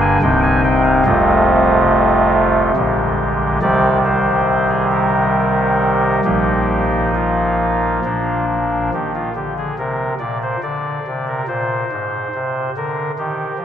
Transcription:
Already playing: G1 G2 D3 A#3 D4
0.01 G#5
0.22 C1 C2 C3 C4 D#4 G5
0.43 G#5
0.64 G5
0.85 F5
1.05 F1 C2 F2 C3 A3 F4 D#5
2.76 A#1 A#2 D3 G#3 G4
3.62 C2 C3 D#3 G3 G4 D5
4.05 C5
4.69 G#4
4.92 A#4
6.25 A#1 A#2 F3 A#3 D#4 G4
7.15 F4
8.04 A#1 A#2 F3 A#3 D4
8.93 D#3 G4
9.15 F4
9.35 D3 G4
9.58 G#4
9.79 C3 A#4
10.20 A#2 D5
10.42 C5
10.63 D3 D5
11.07 C3
11.28 A#4
11.48 A#2 C5
11.92 G#2
12.35 C3
12.77 D3 A#4
13.18 D#3 G4
13.58 F3

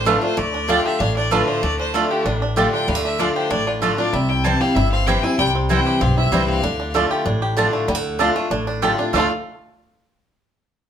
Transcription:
Already playing: A1 A2 D4
0.05 D3 A3 D4 F4 B4 D5 A5
0.21 D4 F4 C5
0.37 D2 D3 A3 D5
0.54 D4
0.68 D3 A3 D4 F4 D5 G5 A5
0.85 G4 E5
1.00 A1 A2 D4 F5
1.16 D4 D5
1.31 D3 A3 D4 F4 B4 D5 A5
1.48 D4 C5
1.63 D2 D3 A3 D5
1.79 D4 C5
1.94 D3 A3 D4 F4 A4 D5 A5
2.10 G4
2.25 A1 A2 D4
2.42 D4
2.56 D3 A3 D4 F4 G4 D5 A5
2.73 D4 G5
2.88 D2 D3 G3 F5
2.95 A3
3.05 D4 E5
3.19 D3 A3 D4 F4 D5 A5
3.36 G4 C5
3.51 A1 A2 D4 D5
3.67 D4 F4
3.82 D3 A3 D4 F4 A4 D5 A5
3.98 D4 F4 D5
4.13 C2 C3 G3 E5
4.29 E4 G5
4.44 E3 G3 C4 E4 C5 G5 A5
4.61 C4 E4 G4 F5
4.75 G1 G2 E4 E5
4.92 C4 F5
5.07 E3 G3 C4 E4 G4 C5 G5
5.23 C4 E4 G#5
5.38 C2 C3 G3 G5
5.55 C4
5.69 E3 G3 C4 E4 C5 G5
5.86 G4
6.01 B1 G2 C4 F5
6.18 E4 E5
6.32 C2 E3 G3 C4 E4 C5 G5
6.48 C4 F5
6.63 D2 D3 D4
6.80 D4
6.94 D3 A3 D4 F4 D5 A5
7.11 G4
7.26 A1 A2 D4
7.42 G4
7.57 D3 A3 D4 F4 D5 A5
7.73 A3
7.88 D2 D3 G3
7.95 A3
8.19 D3 A3 D4 F4 D5 A5
8.36 A3 D4 F4
8.51 A1 A2 D4
8.67 D4
8.82 D3 A3 D4 F4 G4 D5 A5
8.98 D4 F4
9.13 D2 D3 A3 D4 F4 D5 F5 A5
9.18 F4 A4

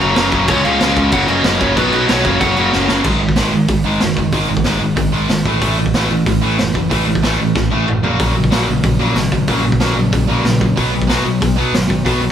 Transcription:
0.00 F#1 F#2 C#3 F#3 A#3 C#4 A#5, crash
0.16 F#1 F#2 C#3 F#3 A#3 C#4, snare, crash
0.32 F#1 F#2 C#3 F#3 A#3 C#4, kick, crash
0.48 C#2 C#3 F3 G#3 C#4 C#5, kick, crash
0.64 C#2 C#3 F3 G#3 C#4 F5, crash
0.80 C#2 C#3 F3 G#3 C#4, snare, crash
0.96 C#2 C#3 F3 G#3 C#4, kick, crash
1.12 F#1 F#2 C#3 F#3 A#3 C#4 F#5, kick, crash
1.28 F#1 F#2 C#3 F#3 A#3 C#4 D#5, crash
1.44 F#1 F#2 C#3 F#3 A#3 C#4, snare, crash
1.60 F#1 F#2 C#3 F#3 A#3 C#4 C#5, kick, crash
1.76 B1 B2 F#3 B3 D#4 B4, kick, crash
1.92 B1 B2 F#3 B3 D#4, crash
2.08 B1 B2 F#3 B3 D#4 C#5, snare, crash
2.25 F#1 F#2 C#3 F#3 A#3 C#4, kick, crash
2.41 F#1 F#2 C#3 F#3 A#3 C#4 F#5, kick, crash
2.57 F#1 F#2 C#3 F#3 A#3 C#4, crash
2.72 F#1 F#2 C#3 F#3 A#3 C#4, snare
2.88 F#1 F#2 C#3 F#3 A#3 C#4, snare
3.04 G#1 G#2 D#3 G#3, kick, crash
3.20 G#2 D#3
3.29 kick
3.36 G#1 G#2 D#3 G#3, snare, open hi-hat
3.52 G#1 G#2 D#3
3.68 G#1 G#2 D#3, kick, open hi-hat
3.84 G#1 G#2 D#3 G#3
4.00 F#1 G#2 D#3, snare, open hi-hat
4.17 F#1 G#2 D#3, kick
4.32 G#1 G#2 D#3 G#3, kick, open hi-hat
4.49 G#1 G#2 D#3
4.57 kick
4.64 G#1 G#2 D#3 G#3, snare, open hi-hat
4.80 G#1 G#2 D#3
4.96 G#1 G#2 D#3, kick, open hi-hat
5.12 G#1 G#2 D#3 G#3
5.29 G#1 G#2 D#3, snare, open hi-hat
5.45 A1 A2 E3 A3, kick
5.61 A1 A2 E3 A3, kick, open hi-hat
5.78 A2 E3
5.86 kick
5.94 A1 A2 E3 A3, snare, open hi-hat
6.10 A1 A2 E3
6.26 A1 A2 E3, kick, open hi-hat
6.42 A1 A2 E3 A3
6.58 F#1 A2 E3, snare, open hi-hat
6.74 F#1 A2 E3, kick
6.90 A1 A2 E3 A3, kick, open hi-hat
7.06 A1 A2 E3
7.15 kick
7.22 A1 A2 E3 A3, snare, open hi-hat
7.38 A1 A2 E3
7.55 A1 A2 E3, kick, snare
7.71 A1 A2 E3 A3, high tom
7.87 A1 A2 E3, mid tom
8.03 A#1 F#2 A#2 C#3 F#3 A#3, floor tom
8.19 A#1 F#2 A#2 C#3 F#3 A#3, kick, open hi-hat
8.34 F#2 A#2 C#3 F#3
8.44 kick
8.50 A#1 F#2 A#2 C#3 F#3 A#3, snare, open hi-hat
8.67 A#1 F#2 A#2 C#3 F#3
8.83 A#1 F#2 A#2 C#3 F#3, kick, open hi-hat
8.99 A#1 F#2 A#2 C#3 F#3 A#3
9.15 G#1 F#2 A#2 C#3 F#3, snare, open hi-hat
9.32 G#1 F#2 A#2 C#3 F#3, kick
9.47 A#1 F#2 A#2 C#3 F#3 A#3, kick, open hi-hat
9.64 A#1 F#2 A#2 C#3 F#3
9.72 kick
9.80 A#1 F#2 A#2 C#3 F#3 A#3, snare, open hi-hat
9.96 A#1 F#2 A#2 C#3 F#3
10.12 A#1 F#2 A#2 C#3 F#3, kick, open hi-hat
10.28 A#1 F#2 A#2 C#3 F#3 A#3
10.44 A#1 F#2 A#2 C#3 F#3, snare, open hi-hat
10.61 F#2 A#2 C#3 F#3, kick
10.76 B1 B2 F#3 B3, kick, open hi-hat
10.92 B2 F#3
11.02 kick
11.07 B1 B2 F#3 B3, snare, open hi-hat
11.24 B1 B2 F#3
11.41 B1 B2 F#3, kick, open hi-hat
11.56 B1 B2 F#3 B3
11.73 G#1 B2 F#3, snare, open hi-hat
11.88 G#1 B2 F#3, kick
12.05 B1 B2 F#3 B3, kick, open hi-hat
12.21 B1 B2 F#3

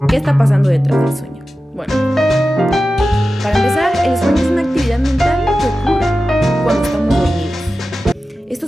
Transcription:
0.09 D#3, closed hi-hat
0.22 C#3, closed hi-hat
0.64 closed hi-hat
0.91 A#3 C#4 E4 G4, closed hi-hat
1.06 closed hi-hat
1.47 closed hi-hat
1.88 G#2 C4 C5, brush sweep, kick, snare
2.17 D#4 D#5
2.29 C3, kick, snare, hi-hat pedal
2.57 F3 A#3 D#4 F4 G4 F5
2.71 A#2 G4 G5, brush sweep, kick, snare
2.98 G#4 G#5, kick, ride
3.11 G#2, hi-hat pedal
3.39 snare
3.52 G2 G4 G5, brush sweep, kick, snare
3.80 F4 F5, muted upright bass stroke
3.93 F2 F5, kick, snare, hi-hat pedal
3.98 F4
4.21 G3 A#3 C4 C#4 E4 C#5, snare
4.35 E2 C4 C5, brush sweep, kick, snare
4.76 C2, kick, snare, hi-hat pedal
5.04 snare
5.18 F1 F4 F5, brush sweep, kick, snare
5.47 G#4 G#5
5.59 G1, kick, snare, hi-hat pedal
5.87 G4 G5
6.00 G#1 F4 F5, brush sweep, kick, snare
6.29 D#4 D#5
6.40 C2 C3 F3 A#3 D#4, kick, snare, hi-hat pedal
6.69 D4 D5, snare
6.83 D2, brush sweep, kick, snare
7.09 C3 F3 A#3 D4 F5, kick, ride
7.14 F4
7.24 F2, hi-hat pedal
7.52 snare
7.66 G2
7.79 snare
7.92 snare
8.05 B2 F3 A3 B3 F4, snare, hi-hat pedal

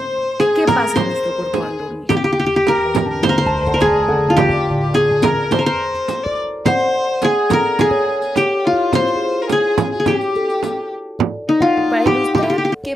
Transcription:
Already playing: C5
0.40 G#4, riq, frame drum
0.67 A#4, riq, frame drum
0.96 C5, riq, frame drum
1.11 riq
1.25 riq
1.53 G#4, riq, frame drum
2.09 G4, riq, frame drum
2.17 G4
2.24 G4, riq
2.33 G4
2.40 G4
2.46 G4
2.56 G4
2.67 A#4, riq, frame drum
2.95 riq, frame drum
3.11 A#4
3.23 C5, riq, frame drum
3.29 A#4
3.38 C5
3.66 riq
3.74 A#4
3.80 G#4, riq, frame drum
4.30 F4
4.37 G4, riq, frame drum
4.51 riq
4.81 G4
4.94 G#4, riq, frame drum
5.22 A#4, riq, frame drum
5.51 C5, riq, frame drum
5.59 A#4
5.66 C5
5.95 riq
6.08 riq, frame drum
6.24 D5
6.65 C5, riq, frame drum
6.79 riq
7.22 G#4, riq, frame drum
7.50 A#4, riq, frame drum
7.79 G#4, riq, frame drum
8.21 G#4, riq
8.35 G4, riq, frame drum
8.65 F4
8.92 C5, riq, frame drum
9.07 riq
9.42 A#4
9.48 G#4, riq, frame drum
9.52 G#4
9.78 riq, frame drum
9.92 G#4
10.00 G#4
10.05 G4 G#4, riq, frame drum
10.16 G4
10.21 riq
10.35 riq
10.50 riq
10.63 riq, frame drum
11.20 frame drum
11.49 D#4
11.62 F4
11.77 frame drum
12.06 G4, frame drum
12.35 G4, frame drum
12.42 F4 G4
12.48 G4
12.58 G4
12.65 G4

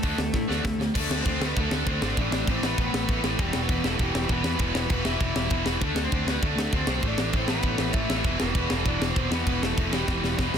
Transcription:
Already playing: A3 A4
0.03 D2 D3 A3 D4, kick, open hi-hat
0.18 D2 D3 A3, snare
0.33 A2 D3 A3, kick, snare
0.48 D2 D3 A3 D4, snare
0.64 D2 D3 A3, kick, snare
0.78 D2 D3 A3, snare
0.94 D2 D3 A3 D4, kick, crash
1.00 A4
1.09 D2, snare
1.21 C4 C5
1.25 D2 D3 A3 D4, kick, crash
1.41 D2 D3 A3 B3 D4, snare
1.47 B4
1.57 D2 D3 A3 D4 A4, kick, crash
1.71 D2, snare
1.86 D2 D3 A3 C4 D4, kick, crash
1.91 C5
2.02 G#1 D3 A3 D4, snare
2.17 A1 A2 E3 A3 D4, kick, crash
2.21 D5
2.31 A1, snare
2.47 A1 A2 E3 A3 C4, kick, crash
2.51 C5
2.62 A1 A2 E3 A3 B3 B4, snare
2.78 A1 A2 E3 A3, kick, crash
2.93 A1, snare
3.08 A1 A2 E3 A3, kick, crash
3.24 A1 A2 E3 A3, snare
3.38 E1 E2 B2 E3 G3 G4, kick, crash
3.53 E1, snare
3.63 B3 B4
3.69 E1 E2 B2 E3, kick, crash
3.83 E1 E2 B2 E3, snare
3.87 A3 A4
3.99 E1 E2 B2 E3 G3, kick, crash
4.03 G4
4.14 E1, snare
4.29 E1 E2 B2 E3 B3, kick, crash
4.33 B4
4.43 E2 B2 E3, snare
4.59 E1 E2 B2 E3 B3 B4, kick, crash
4.74 E1, snare
4.90 E1 E2 B2 E3 B3 B4, kick, crash
5.04 E1 E2 B2 E3 E4 E5, snare
5.20 E1 E2 B2 E3, kick, crash
5.35 E1, snare
5.50 E1 E2 B2 E3, kick, crash
5.65 E1 E2 B2 E3, snare
5.81 D2 D3 A3 D4 A4, kick, crash
5.94 D2, snare
6.04 C4 C5
6.12 D2 D3 A3 D4, kick, crash
6.25 D2 D3 A3 D4, snare
6.31 B3 B4
6.42 D2 D3 A3 D4 A4, kick, crash
6.56 D2, snare
6.72 D2 D3 A3 D4 C5, kick, crash
6.77 C4
6.87 B1 D3 A3 D4, snare
7.02 A1 A2 E3 A3, kick, crash
7.08 D4 D5
7.18 A1, snare
7.33 A1 A2 E3 A3, kick, crash
7.37 C4 C5
7.48 A1 A2 E3 A3 B3 B4, snare
7.62 A1 A2 E3 A3, kick, crash
7.78 A1, snare
7.93 A1 A2 E3 A3 E4 E5, kick, crash
8.09 A1 A2 E3 A3, snare
8.18 E4 E5
8.24 E1 E2 B2 E3, kick, crash
8.40 E1 B3 B4, snare
8.55 E1 E2 B2 E3, kick, crash
8.70 E1 E2 B2 E3, snare
8.84 E1 E2 B2 E3 D5, kick, crash
8.89 D4
9.00 E1, snare
9.10 C4 C5
9.15 E1 E2 B2 E3, kick, crash
9.30 E2 B2 E3 B4, snare
9.35 B3
9.46 E1 E2 B2 E3, kick, crash
9.60 E1 A4, snare
9.64 A3
9.77 E1 E2 B2 E3, kick, crash
9.91 E1 E2 B2 E3 G4, snare
9.97 G3
10.08 E1 E2 B2 E3, kick, snare
10.22 E1, snare
10.38 E1 E2 B2 E3, kick, snare
10.54 E1, snare

